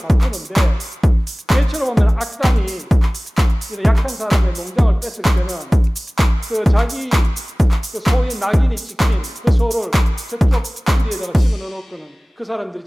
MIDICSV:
0, 0, Header, 1, 2, 480
1, 0, Start_track
1, 0, Tempo, 468750
1, 100, Time_signature, 4, 2, 24, 8
1, 12876, End_track
2, 0, Start_track
2, 0, Title_t, "Drums"
2, 100, Note_on_c, 9, 36, 124
2, 100, Note_on_c, 9, 42, 80
2, 103, Note_on_c, 9, 82, 32
2, 202, Note_off_c, 9, 36, 0
2, 202, Note_off_c, 9, 42, 0
2, 205, Note_off_c, 9, 82, 0
2, 217, Note_on_c, 9, 39, 40
2, 220, Note_on_c, 9, 42, 38
2, 319, Note_off_c, 9, 39, 0
2, 322, Note_off_c, 9, 42, 0
2, 340, Note_on_c, 9, 46, 113
2, 343, Note_on_c, 9, 82, 79
2, 442, Note_off_c, 9, 46, 0
2, 445, Note_off_c, 9, 82, 0
2, 460, Note_on_c, 9, 42, 54
2, 463, Note_on_c, 9, 82, 44
2, 562, Note_off_c, 9, 42, 0
2, 565, Note_off_c, 9, 82, 0
2, 577, Note_on_c, 9, 39, 126
2, 580, Note_on_c, 9, 36, 127
2, 580, Note_on_c, 9, 42, 83
2, 583, Note_on_c, 9, 82, 34
2, 680, Note_off_c, 9, 39, 0
2, 682, Note_off_c, 9, 36, 0
2, 682, Note_off_c, 9, 42, 0
2, 685, Note_off_c, 9, 82, 0
2, 821, Note_on_c, 9, 46, 111
2, 824, Note_on_c, 9, 82, 78
2, 923, Note_off_c, 9, 46, 0
2, 926, Note_off_c, 9, 82, 0
2, 940, Note_on_c, 9, 42, 52
2, 943, Note_on_c, 9, 82, 44
2, 1043, Note_off_c, 9, 42, 0
2, 1046, Note_off_c, 9, 82, 0
2, 1060, Note_on_c, 9, 36, 125
2, 1060, Note_on_c, 9, 42, 78
2, 1063, Note_on_c, 9, 82, 32
2, 1162, Note_off_c, 9, 36, 0
2, 1162, Note_off_c, 9, 42, 0
2, 1165, Note_off_c, 9, 82, 0
2, 1300, Note_on_c, 9, 46, 112
2, 1303, Note_on_c, 9, 82, 74
2, 1403, Note_off_c, 9, 46, 0
2, 1406, Note_off_c, 9, 82, 0
2, 1420, Note_on_c, 9, 42, 52
2, 1423, Note_on_c, 9, 82, 43
2, 1522, Note_off_c, 9, 42, 0
2, 1525, Note_off_c, 9, 82, 0
2, 1538, Note_on_c, 9, 39, 126
2, 1540, Note_on_c, 9, 36, 127
2, 1540, Note_on_c, 9, 42, 78
2, 1543, Note_on_c, 9, 82, 33
2, 1640, Note_off_c, 9, 39, 0
2, 1642, Note_off_c, 9, 36, 0
2, 1643, Note_off_c, 9, 42, 0
2, 1646, Note_off_c, 9, 82, 0
2, 1660, Note_on_c, 9, 42, 37
2, 1763, Note_off_c, 9, 42, 0
2, 1780, Note_on_c, 9, 46, 112
2, 1783, Note_on_c, 9, 82, 75
2, 1883, Note_off_c, 9, 46, 0
2, 1886, Note_off_c, 9, 82, 0
2, 1900, Note_on_c, 9, 42, 51
2, 1903, Note_on_c, 9, 82, 43
2, 2003, Note_off_c, 9, 42, 0
2, 2006, Note_off_c, 9, 82, 0
2, 2020, Note_on_c, 9, 36, 126
2, 2021, Note_on_c, 9, 42, 77
2, 2024, Note_on_c, 9, 82, 34
2, 2122, Note_off_c, 9, 36, 0
2, 2123, Note_off_c, 9, 42, 0
2, 2126, Note_off_c, 9, 82, 0
2, 2140, Note_on_c, 9, 42, 37
2, 2243, Note_off_c, 9, 42, 0
2, 2260, Note_on_c, 9, 46, 112
2, 2263, Note_on_c, 9, 82, 78
2, 2363, Note_off_c, 9, 46, 0
2, 2366, Note_off_c, 9, 82, 0
2, 2380, Note_on_c, 9, 42, 52
2, 2383, Note_on_c, 9, 82, 46
2, 2483, Note_off_c, 9, 42, 0
2, 2486, Note_off_c, 9, 82, 0
2, 2497, Note_on_c, 9, 39, 123
2, 2500, Note_on_c, 9, 36, 126
2, 2500, Note_on_c, 9, 42, 79
2, 2503, Note_on_c, 9, 82, 34
2, 2600, Note_off_c, 9, 39, 0
2, 2602, Note_off_c, 9, 42, 0
2, 2603, Note_off_c, 9, 36, 0
2, 2605, Note_off_c, 9, 82, 0
2, 2621, Note_on_c, 9, 42, 36
2, 2723, Note_off_c, 9, 42, 0
2, 2740, Note_on_c, 9, 46, 106
2, 2743, Note_on_c, 9, 82, 75
2, 2843, Note_off_c, 9, 46, 0
2, 2846, Note_off_c, 9, 82, 0
2, 2861, Note_on_c, 9, 42, 52
2, 2864, Note_on_c, 9, 82, 45
2, 2963, Note_off_c, 9, 42, 0
2, 2966, Note_off_c, 9, 82, 0
2, 2980, Note_on_c, 9, 36, 126
2, 2981, Note_on_c, 9, 42, 76
2, 2984, Note_on_c, 9, 82, 33
2, 3083, Note_off_c, 9, 36, 0
2, 3083, Note_off_c, 9, 42, 0
2, 3086, Note_off_c, 9, 82, 0
2, 3098, Note_on_c, 9, 39, 36
2, 3201, Note_off_c, 9, 39, 0
2, 3221, Note_on_c, 9, 46, 113
2, 3224, Note_on_c, 9, 82, 76
2, 3324, Note_off_c, 9, 46, 0
2, 3327, Note_off_c, 9, 82, 0
2, 3341, Note_on_c, 9, 42, 51
2, 3344, Note_on_c, 9, 82, 43
2, 3444, Note_off_c, 9, 42, 0
2, 3446, Note_off_c, 9, 82, 0
2, 3458, Note_on_c, 9, 39, 118
2, 3460, Note_on_c, 9, 36, 125
2, 3461, Note_on_c, 9, 42, 81
2, 3464, Note_on_c, 9, 82, 33
2, 3561, Note_off_c, 9, 39, 0
2, 3563, Note_off_c, 9, 36, 0
2, 3563, Note_off_c, 9, 42, 0
2, 3566, Note_off_c, 9, 82, 0
2, 3581, Note_on_c, 9, 42, 35
2, 3683, Note_off_c, 9, 42, 0
2, 3700, Note_on_c, 9, 46, 107
2, 3703, Note_on_c, 9, 82, 75
2, 3803, Note_off_c, 9, 46, 0
2, 3806, Note_off_c, 9, 82, 0
2, 3821, Note_on_c, 9, 42, 49
2, 3824, Note_on_c, 9, 82, 43
2, 3923, Note_off_c, 9, 42, 0
2, 3926, Note_off_c, 9, 82, 0
2, 3940, Note_on_c, 9, 36, 121
2, 3941, Note_on_c, 9, 42, 78
2, 3944, Note_on_c, 9, 82, 35
2, 4043, Note_off_c, 9, 36, 0
2, 4043, Note_off_c, 9, 42, 0
2, 4046, Note_off_c, 9, 82, 0
2, 4058, Note_on_c, 9, 39, 36
2, 4061, Note_on_c, 9, 42, 37
2, 4161, Note_off_c, 9, 39, 0
2, 4163, Note_off_c, 9, 42, 0
2, 4181, Note_on_c, 9, 46, 110
2, 4184, Note_on_c, 9, 82, 80
2, 4284, Note_off_c, 9, 46, 0
2, 4287, Note_off_c, 9, 82, 0
2, 4301, Note_on_c, 9, 42, 53
2, 4304, Note_on_c, 9, 82, 49
2, 4403, Note_off_c, 9, 42, 0
2, 4406, Note_off_c, 9, 82, 0
2, 4419, Note_on_c, 9, 39, 121
2, 4420, Note_on_c, 9, 36, 123
2, 4421, Note_on_c, 9, 42, 81
2, 4424, Note_on_c, 9, 82, 36
2, 4521, Note_off_c, 9, 39, 0
2, 4522, Note_off_c, 9, 36, 0
2, 4524, Note_off_c, 9, 42, 0
2, 4527, Note_off_c, 9, 82, 0
2, 4661, Note_on_c, 9, 46, 105
2, 4664, Note_on_c, 9, 82, 78
2, 4763, Note_off_c, 9, 46, 0
2, 4766, Note_off_c, 9, 82, 0
2, 4781, Note_on_c, 9, 42, 53
2, 4784, Note_on_c, 9, 82, 45
2, 4883, Note_off_c, 9, 42, 0
2, 4886, Note_off_c, 9, 82, 0
2, 4900, Note_on_c, 9, 36, 121
2, 4901, Note_on_c, 9, 42, 75
2, 4904, Note_on_c, 9, 82, 34
2, 5003, Note_off_c, 9, 36, 0
2, 5003, Note_off_c, 9, 42, 0
2, 5006, Note_off_c, 9, 82, 0
2, 5141, Note_on_c, 9, 46, 105
2, 5144, Note_on_c, 9, 82, 78
2, 5243, Note_off_c, 9, 46, 0
2, 5246, Note_off_c, 9, 82, 0
2, 5261, Note_on_c, 9, 42, 51
2, 5264, Note_on_c, 9, 82, 46
2, 5363, Note_off_c, 9, 42, 0
2, 5366, Note_off_c, 9, 82, 0
2, 5378, Note_on_c, 9, 39, 119
2, 5380, Note_on_c, 9, 36, 118
2, 5381, Note_on_c, 9, 42, 79
2, 5384, Note_on_c, 9, 82, 36
2, 5481, Note_off_c, 9, 39, 0
2, 5483, Note_off_c, 9, 36, 0
2, 5483, Note_off_c, 9, 42, 0
2, 5486, Note_off_c, 9, 82, 0
2, 5500, Note_on_c, 9, 42, 36
2, 5603, Note_off_c, 9, 42, 0
2, 5620, Note_on_c, 9, 46, 108
2, 5623, Note_on_c, 9, 82, 81
2, 5723, Note_off_c, 9, 46, 0
2, 5726, Note_off_c, 9, 82, 0
2, 5741, Note_on_c, 9, 42, 50
2, 5744, Note_on_c, 9, 82, 46
2, 5843, Note_off_c, 9, 42, 0
2, 5846, Note_off_c, 9, 82, 0
2, 5860, Note_on_c, 9, 36, 116
2, 5860, Note_on_c, 9, 42, 82
2, 5863, Note_on_c, 9, 82, 36
2, 5963, Note_off_c, 9, 36, 0
2, 5963, Note_off_c, 9, 42, 0
2, 5966, Note_off_c, 9, 82, 0
2, 5980, Note_on_c, 9, 42, 38
2, 6083, Note_off_c, 9, 42, 0
2, 6100, Note_on_c, 9, 46, 103
2, 6103, Note_on_c, 9, 82, 86
2, 6203, Note_off_c, 9, 46, 0
2, 6206, Note_off_c, 9, 82, 0
2, 6220, Note_on_c, 9, 42, 55
2, 6223, Note_on_c, 9, 82, 49
2, 6322, Note_off_c, 9, 42, 0
2, 6325, Note_off_c, 9, 82, 0
2, 6337, Note_on_c, 9, 39, 120
2, 6340, Note_on_c, 9, 36, 119
2, 6340, Note_on_c, 9, 42, 83
2, 6343, Note_on_c, 9, 82, 36
2, 6440, Note_off_c, 9, 39, 0
2, 6442, Note_off_c, 9, 36, 0
2, 6442, Note_off_c, 9, 42, 0
2, 6445, Note_off_c, 9, 82, 0
2, 6580, Note_on_c, 9, 46, 107
2, 6583, Note_on_c, 9, 82, 84
2, 6683, Note_off_c, 9, 46, 0
2, 6685, Note_off_c, 9, 82, 0
2, 6700, Note_on_c, 9, 42, 55
2, 6703, Note_on_c, 9, 82, 47
2, 6802, Note_off_c, 9, 42, 0
2, 6805, Note_off_c, 9, 82, 0
2, 6820, Note_on_c, 9, 36, 116
2, 6820, Note_on_c, 9, 42, 81
2, 6823, Note_on_c, 9, 82, 37
2, 6922, Note_off_c, 9, 36, 0
2, 6922, Note_off_c, 9, 42, 0
2, 6925, Note_off_c, 9, 82, 0
2, 6937, Note_on_c, 9, 39, 35
2, 7040, Note_off_c, 9, 39, 0
2, 7060, Note_on_c, 9, 46, 103
2, 7063, Note_on_c, 9, 82, 86
2, 7163, Note_off_c, 9, 46, 0
2, 7166, Note_off_c, 9, 82, 0
2, 7180, Note_on_c, 9, 42, 54
2, 7183, Note_on_c, 9, 82, 46
2, 7282, Note_off_c, 9, 42, 0
2, 7285, Note_off_c, 9, 82, 0
2, 7298, Note_on_c, 9, 39, 121
2, 7300, Note_on_c, 9, 36, 114
2, 7300, Note_on_c, 9, 42, 85
2, 7303, Note_on_c, 9, 82, 36
2, 7400, Note_off_c, 9, 39, 0
2, 7403, Note_off_c, 9, 36, 0
2, 7403, Note_off_c, 9, 42, 0
2, 7406, Note_off_c, 9, 82, 0
2, 7420, Note_on_c, 9, 42, 37
2, 7522, Note_off_c, 9, 42, 0
2, 7540, Note_on_c, 9, 46, 107
2, 7543, Note_on_c, 9, 82, 83
2, 7642, Note_off_c, 9, 46, 0
2, 7645, Note_off_c, 9, 82, 0
2, 7660, Note_on_c, 9, 42, 51
2, 7663, Note_on_c, 9, 82, 46
2, 7763, Note_off_c, 9, 42, 0
2, 7766, Note_off_c, 9, 82, 0
2, 7780, Note_on_c, 9, 36, 112
2, 7781, Note_on_c, 9, 42, 84
2, 7784, Note_on_c, 9, 82, 38
2, 7883, Note_off_c, 9, 36, 0
2, 7883, Note_off_c, 9, 42, 0
2, 7886, Note_off_c, 9, 82, 0
2, 7898, Note_on_c, 9, 39, 37
2, 7901, Note_on_c, 9, 42, 39
2, 8000, Note_off_c, 9, 39, 0
2, 8003, Note_off_c, 9, 42, 0
2, 8021, Note_on_c, 9, 46, 106
2, 8024, Note_on_c, 9, 82, 87
2, 8123, Note_off_c, 9, 46, 0
2, 8126, Note_off_c, 9, 82, 0
2, 8141, Note_on_c, 9, 42, 55
2, 8144, Note_on_c, 9, 82, 50
2, 8243, Note_off_c, 9, 42, 0
2, 8246, Note_off_c, 9, 82, 0
2, 8258, Note_on_c, 9, 39, 123
2, 8260, Note_on_c, 9, 36, 115
2, 8261, Note_on_c, 9, 42, 84
2, 8264, Note_on_c, 9, 82, 37
2, 8360, Note_off_c, 9, 39, 0
2, 8362, Note_off_c, 9, 36, 0
2, 8363, Note_off_c, 9, 42, 0
2, 8366, Note_off_c, 9, 82, 0
2, 8501, Note_on_c, 9, 46, 104
2, 8504, Note_on_c, 9, 82, 82
2, 8603, Note_off_c, 9, 46, 0
2, 8606, Note_off_c, 9, 82, 0
2, 8621, Note_on_c, 9, 42, 54
2, 8624, Note_on_c, 9, 82, 48
2, 8723, Note_off_c, 9, 42, 0
2, 8726, Note_off_c, 9, 82, 0
2, 8740, Note_on_c, 9, 36, 117
2, 8741, Note_on_c, 9, 42, 83
2, 8744, Note_on_c, 9, 82, 38
2, 8842, Note_off_c, 9, 36, 0
2, 8843, Note_off_c, 9, 42, 0
2, 8846, Note_off_c, 9, 82, 0
2, 8980, Note_on_c, 9, 46, 105
2, 8983, Note_on_c, 9, 82, 82
2, 9083, Note_off_c, 9, 46, 0
2, 9086, Note_off_c, 9, 82, 0
2, 9101, Note_on_c, 9, 42, 56
2, 9104, Note_on_c, 9, 82, 48
2, 9203, Note_off_c, 9, 42, 0
2, 9206, Note_off_c, 9, 82, 0
2, 9218, Note_on_c, 9, 39, 123
2, 9220, Note_on_c, 9, 36, 116
2, 9221, Note_on_c, 9, 42, 85
2, 9224, Note_on_c, 9, 82, 38
2, 9321, Note_off_c, 9, 39, 0
2, 9322, Note_off_c, 9, 36, 0
2, 9323, Note_off_c, 9, 42, 0
2, 9326, Note_off_c, 9, 82, 0
2, 9341, Note_on_c, 9, 42, 38
2, 9443, Note_off_c, 9, 42, 0
2, 9461, Note_on_c, 9, 46, 100
2, 9464, Note_on_c, 9, 82, 84
2, 9563, Note_off_c, 9, 46, 0
2, 9566, Note_off_c, 9, 82, 0
2, 9581, Note_on_c, 9, 42, 55
2, 9584, Note_on_c, 9, 82, 47
2, 9683, Note_off_c, 9, 42, 0
2, 9686, Note_off_c, 9, 82, 0
2, 9700, Note_on_c, 9, 36, 115
2, 9701, Note_on_c, 9, 42, 84
2, 9704, Note_on_c, 9, 82, 36
2, 9803, Note_off_c, 9, 36, 0
2, 9803, Note_off_c, 9, 42, 0
2, 9806, Note_off_c, 9, 82, 0
2, 9821, Note_on_c, 9, 42, 40
2, 9924, Note_off_c, 9, 42, 0
2, 9941, Note_on_c, 9, 46, 106
2, 9944, Note_on_c, 9, 82, 82
2, 10043, Note_off_c, 9, 46, 0
2, 10046, Note_off_c, 9, 82, 0
2, 10061, Note_on_c, 9, 42, 59
2, 10064, Note_on_c, 9, 82, 50
2, 10163, Note_off_c, 9, 42, 0
2, 10166, Note_off_c, 9, 82, 0
2, 10178, Note_on_c, 9, 39, 125
2, 10180, Note_on_c, 9, 36, 118
2, 10181, Note_on_c, 9, 42, 90
2, 10184, Note_on_c, 9, 82, 36
2, 10281, Note_off_c, 9, 39, 0
2, 10282, Note_off_c, 9, 36, 0
2, 10283, Note_off_c, 9, 42, 0
2, 10286, Note_off_c, 9, 82, 0
2, 10301, Note_on_c, 9, 42, 39
2, 10403, Note_off_c, 9, 42, 0
2, 10421, Note_on_c, 9, 46, 99
2, 10424, Note_on_c, 9, 82, 82
2, 10523, Note_off_c, 9, 46, 0
2, 10526, Note_off_c, 9, 82, 0
2, 10541, Note_on_c, 9, 42, 58
2, 10544, Note_on_c, 9, 82, 48
2, 10643, Note_off_c, 9, 42, 0
2, 10646, Note_off_c, 9, 82, 0
2, 10660, Note_on_c, 9, 36, 122
2, 10661, Note_on_c, 9, 42, 84
2, 10664, Note_on_c, 9, 82, 36
2, 10763, Note_off_c, 9, 36, 0
2, 10763, Note_off_c, 9, 42, 0
2, 10766, Note_off_c, 9, 82, 0
2, 10777, Note_on_c, 9, 39, 38
2, 10780, Note_on_c, 9, 42, 39
2, 10880, Note_off_c, 9, 39, 0
2, 10883, Note_off_c, 9, 42, 0
2, 10900, Note_on_c, 9, 46, 104
2, 10903, Note_on_c, 9, 82, 85
2, 11003, Note_off_c, 9, 46, 0
2, 11006, Note_off_c, 9, 82, 0
2, 11021, Note_on_c, 9, 42, 57
2, 11024, Note_on_c, 9, 82, 48
2, 11123, Note_off_c, 9, 42, 0
2, 11126, Note_off_c, 9, 82, 0
2, 11138, Note_on_c, 9, 39, 125
2, 11140, Note_on_c, 9, 36, 117
2, 11141, Note_on_c, 9, 42, 87
2, 11144, Note_on_c, 9, 82, 37
2, 11241, Note_off_c, 9, 39, 0
2, 11242, Note_off_c, 9, 36, 0
2, 11243, Note_off_c, 9, 42, 0
2, 11246, Note_off_c, 9, 82, 0
2, 11260, Note_on_c, 9, 42, 39
2, 11363, Note_off_c, 9, 42, 0
2, 11380, Note_on_c, 9, 46, 107
2, 11383, Note_on_c, 9, 82, 81
2, 11483, Note_off_c, 9, 46, 0
2, 11486, Note_off_c, 9, 82, 0
2, 11500, Note_on_c, 9, 42, 55
2, 11503, Note_on_c, 9, 82, 46
2, 11602, Note_off_c, 9, 42, 0
2, 11605, Note_off_c, 9, 82, 0
2, 11620, Note_on_c, 9, 36, 117
2, 11620, Note_on_c, 9, 49, 88
2, 11722, Note_off_c, 9, 49, 0
2, 11723, Note_off_c, 9, 36, 0
2, 12876, End_track
0, 0, End_of_file